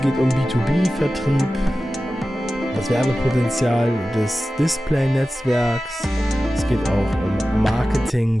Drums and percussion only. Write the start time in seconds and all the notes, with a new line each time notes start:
0.31 closed hi-hat, mid tom
0.85 closed hi-hat
1.40 closed hi-hat
1.67 kick
1.94 closed hi-hat
2.22 kick
2.49 closed hi-hat, mid tom
2.76 kick
3.03 closed hi-hat
3.31 kick
3.58 closed hi-hat
6.03 kick, crash
6.31 closed hi-hat
6.58 kick
6.85 closed hi-hat, mid tom
7.13 kick
7.40 closed hi-hat
7.67 kick, clap
7.95 closed hi-hat